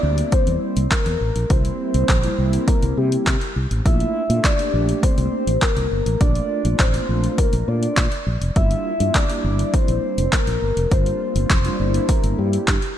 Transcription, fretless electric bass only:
0.03 D2
0.47 E2
0.77 C2
1.06 E2
1.21 A1
1.36 A#1
1.50 C2
1.94 C2
2.09 A#1
2.38 C2
2.83 C2
2.97 C3
3.27 C3
3.56 C2
3.71 A1
3.86 A#1
4.30 A#2
4.74 A#1
5.18 C2
5.47 A1
5.77 C2
5.91 G1
6.06 A1
6.21 A#1
6.65 A#1
6.79 A1
7.09 A#1
7.53 A#1
7.68 A#2
7.97 A#2
8.27 A#1
8.41 F1
8.56 G1
9.00 G2
9.44 G1
9.88 A#1
10.18 F1
10.47 A#1
10.62 G1
10.77 F1
10.91 G1
11.36 G1
11.50 F1
11.80 G1
12.24 G1
12.38 G2
12.68 G2

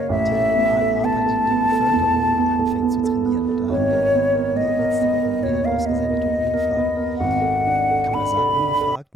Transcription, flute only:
0.10 E5
1.05 A5
3.71 C#5
4.57 D#5
5.43 C#5
5.65 F5
5.86 D#5
7.18 F#5
8.14 B5

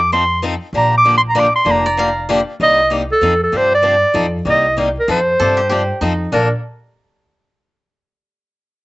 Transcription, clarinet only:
Already playing: D6
0.13 C6
0.77 A#5
0.97 D6
1.18 C6
1.29 A#5
1.39 D6
1.56 C6
1.71 A#5
2.63 D#5
3.12 A4
3.44 A4
3.57 C5
3.74 D5
4.50 D#5
5.00 A#4
5.11 C5
6.34 A#4

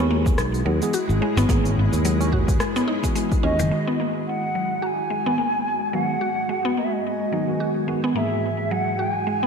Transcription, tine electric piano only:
Already playing: G#3 E4 G#4
0.81 E3 G#3 B3 G#4
1.48 E3 G#3 B3 G#4
3.02 E3 G#3 B3
3.06 F#4
3.69 D#3 G#3
3.73 F#4
5.25 D#3 G#3 B3 F#4
5.93 D#3 G#3 B3 F#4
7.31 D#3 G#3 B3 D#4
7.47 D#3 G#3 B3 F#4
7.87 D#3 G#3 B3 F#4
8.14 G#2 E3 G#3
8.18 G#4

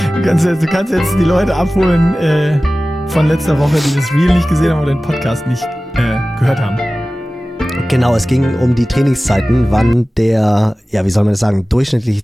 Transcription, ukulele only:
Already playing: C4 E4 C5
0.14 C4 E4 G4 C5
0.96 D4 E4 G4 B4
1.79 D4 E4 G4 B4
2.29 D4 E4 B4
3.12 D4 E4 B4
3.45 D4 E4 G4
4.28 F4 A4 D5 F5
5.10 F4 A4 D5 F5
5.62 F4 A4 F5
6.44 F4 A4 F5
6.77 F4 A4 D5 F5
7.59 C4 F4 A4 C5
8.42 C4 F4 A4 C5
8.92 C4 F4 C5
9.76 C4 C5

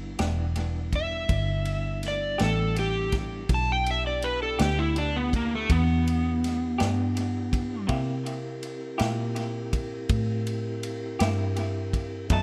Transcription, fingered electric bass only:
Already playing: G1
0.20 E1
1.30 G1
2.41 A1
3.50 B1
4.60 D2
5.70 E2
6.81 G2
7.89 C3
9.01 A#2
10.10 A2
11.21 G2
12.30 F#2

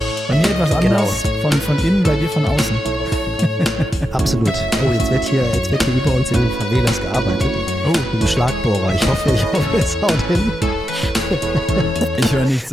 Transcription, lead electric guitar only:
Already playing: C#5
0.32 E5
0.45 D#5
0.98 C#5
1.50 B4
2.05 A4
2.57 C#5
4.48 E5
4.75 E5
5.28 C#5
5.74 D#5
5.81 C#5
6.35 B4
7.14 B4
7.41 C#5
7.95 B4
8.37 C#5
8.48 C#5
8.90 E5
9.01 D#5
9.28 D#5
9.55 C#5
10.08 B4
10.62 A4
10.89 B4
11.16 C#5

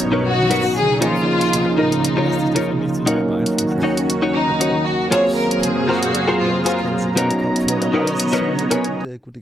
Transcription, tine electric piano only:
Already playing: F#3 B3 C#4 D#4 A#5
1.01 F3 A#3 C#4 D#4 G#4
3.06 F#3 A#3 C#4 D#4 A#4
5.11 F#3 A#3 C4 G#4 F5
7.16 F#3 B3 C#4 D#4 A#5

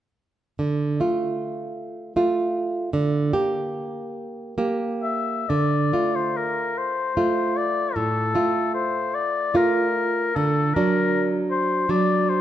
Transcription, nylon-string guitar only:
0.59 D3
1.00 A3 F4
2.16 A3 F4
2.93 D3
3.33 A#3 G4
4.58 A#3 G4
5.50 D3
5.93 A3 F4
7.17 A3 F4
7.96 A2
8.35 A3 F4
9.54 A3 F4
10.36 D3
10.76 F#3 D4
11.89 F#3 D4

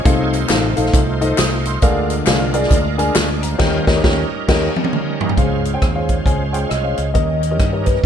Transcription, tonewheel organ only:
Already playing: G#4 C#5
0.05 A3 D#4 F4 C5
1.82 G#3 D4 F4 A#4
2.99 F4 A#4
3.16 G#4 D5
3.44 C5 F5
3.61 G3 C#4 D#4 A#4
5.36 G#3 C#4 F4 C5
7.14 G3 C#4 D#4 A#4

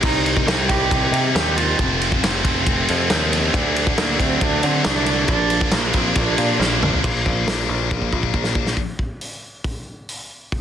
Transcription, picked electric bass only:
0.03 C2
0.46 C2
0.69 C2
0.91 C2
1.12 C3
1.35 D#2
1.79 F1
2.23 F1
2.44 F1
2.67 F1
2.90 F2
3.11 D#2
3.54 D2
3.98 D2
4.20 D2
4.41 D2
4.63 D3
4.86 C2
5.28 A#1
5.73 A#1
5.94 A#1
6.16 A#1
6.38 A#2
6.59 A#1
7.04 A#1
7.26 A#1
7.47 A#1
7.69 A#1
7.91 A#1
8.13 A#1
8.34 A#1

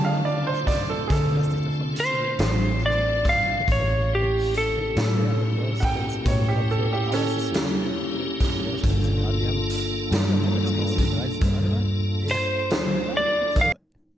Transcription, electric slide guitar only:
2.00 C5
2.86 D5
3.29 F5
3.72 C#5
4.15 G4
4.58 A4
12.31 C5
13.17 D5
13.61 F5

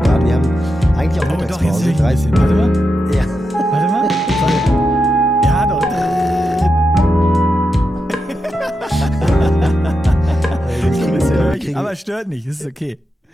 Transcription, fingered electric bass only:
0.06 D#2
0.83 D#2
1.61 F2
1.99 D2
2.37 D#2
3.14 C2
4.29 C2
4.67 C#2
5.45 C#2
6.22 D#2
6.61 D#2
6.98 E2
7.75 C#2
8.92 D2
9.29 D#2
10.06 D#2
10.84 F2
11.22 D2

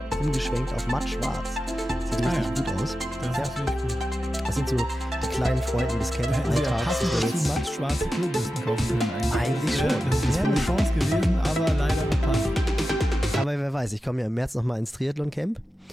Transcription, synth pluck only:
0.12 A5
0.45 A5
0.89 A5
1.23 C6
1.56 A5
1.89 A5
2.23 A5
2.67 A5
3.01 C6
3.34 A5
3.67 G5
4.01 G5
4.45 A5
4.78 A#5
5.12 A5
5.45 E5
5.79 E5
6.23 E5
6.56 D5
6.89 C5
7.23 G4 G5
7.56 G4 G5
8.01 A4 A5
8.34 A4 A5
8.67 A4 A5
9.01 F4 F5
9.34 F4 F5
9.78 G4 G5
10.11 A4 A5
10.45 G4 G5
10.78 E4 E5
11.12 E4 E5
11.56 E4 E5
11.89 G4 G5
12.23 E4 E5
12.56 G4 G5
12.89 G4 G5
13.34 E4 E5

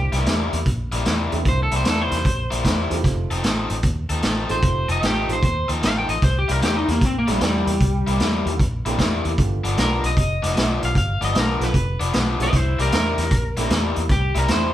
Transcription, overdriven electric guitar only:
0.12 C3 G3 A#3 E4
0.26 C3 G3 A#3 E4
0.92 C3 G3 A#3 E4
1.05 C3 G3 A#3 E4
1.72 C3 G3 A#3 E4
1.85 C3 G3 A#3 E4
2.51 C3 G3 A#3 E4
2.64 C3 G3 A#3 E4
3.31 F3 C4 D#4 A4
3.43 F3 C4 D#4 A4
4.09 F3 C4 D#4 A4
4.23 F3 C4 D#4 A4
4.89 F3 C4 D#4 A4
5.02 F3 C4 D#4 A4
5.68 F3 C4 D#4 A4
5.82 F3 C4 D#4 A4
6.48 C3 G3 A#3 E4
6.62 C3 G3 A#3 E4
7.28 C3 G3 A#3 E4
7.41 C3 G3 A#3 E4
8.07 C3 G3 A#3 E4
8.19 C3 G3 A#3 E4
8.86 C3 G3 A#3 E4
9.00 C3 G3 A#3 E4
9.64 G2 F3 B3 D4
9.77 G2 F3 B3 D4
10.43 G2 F3 B3 D4
10.56 G2 F3 B3 D4
11.21 G2 F3 B3 D4
11.34 G2 F3 B3 D4
12.00 G2 F3 B3 D4
12.13 G2 F3 B3 D4
12.79 C3 G3 A#3 E4
12.92 C3 G3 A#3 E4
13.57 C3 G3 A#3 E4
13.70 C3 G3 A#3 E4
14.35 C3 G3 A#3 E4
14.48 C3 G3 A#3 E4

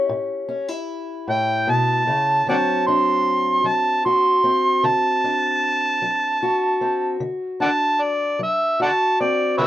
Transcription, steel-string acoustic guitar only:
Already playing: C#4 E4 G4
0.09 A2
0.49 C#4
0.68 E4
1.28 A2
1.67 B2
2.07 C#3
2.46 D3 F#3 C4 D4 F#4
2.88 D4
3.64 F#3
4.06 F#4
4.44 C4
4.84 D3
5.24 D4
6.02 F#3
6.43 F#4
6.81 C4
7.20 D3
7.60 D4
8.39 F#3
8.80 F#4
9.21 C4
9.59 D3

